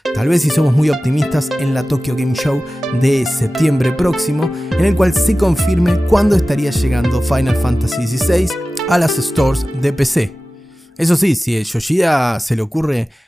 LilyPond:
<<
  \new Staff \with { instrumentName = "Synth pluck" } { \time 4/4 \key a \minor \tempo 4 = 103 c''8 r16 d''16 r8 f''16 r16 e''16 r16 c''16 r4 r16 | c''8 r16 d''16 r8 f''16 r16 e''16 r16 c''16 r16 a'16 r16 g'16 r16 | c''8 r16 d''16 r8 e''16 r16 d''16 r16 c''16 r4 r16 | c''8 r16 d''16 r8 e''16 r16 d''16 r16 b'16 r16 a'16 r16 g'16 r16 |
a'8 r2. r8 | }
  \new Staff \with { instrumentName = "Marimba" } { \time 4/4 \key a \minor <c' g' a'>8. <c' g' a'>16 r4 <c' g' a'>8. <c' g' a'>16 r8 <c' g' a'>16 r16 | <c' g' a'>8. <c' g' a'>16 r4 <c' g' a'>8. <c' g' a'>16 r8 <c' g' a'>16 r16 | <d' f' a'>8. <d' f' a'>16 r4 <d' f' a'>8. <d' f' a'>16 r8 <d' f' a'>16 r16 | <d' f' a'>8. <d' f' a'>16 r4 <d' f' a'>8. <d' f' a'>16 r8 <d' f' a'>16 r16 |
<c' g' a'>8 r2. r8 | }
  \new Staff \with { instrumentName = "Analog synth pad" } { \time 4/4 \key a \minor << { <c g'>1~ | <c g'>1 | <d f'>1~ | <d f'>1 |
<c a g'>8 r2. r8 | } \\ { a1~ | a1~ | a1~ | a1 |
r1 | } >> }
  \new Staff \with { instrumentName = "808-style bass" } { \clef bass \time 4/4 \key a \minor r1 | r1 | d,8. c,8. d,8 d,8. c,16 r8 c,8 | d,8. d,8. r8 d,8 r4. |
a,,8 r2. r8 | }
>>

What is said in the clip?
tal vez si somos muy optimistas en la Tokyo Game Show de septiembre próximo, en el cual se confirme cuándo estaría llegando Final Fantasy XVI a las stores de PC. Eso sí, si a Yoshida se le ocurre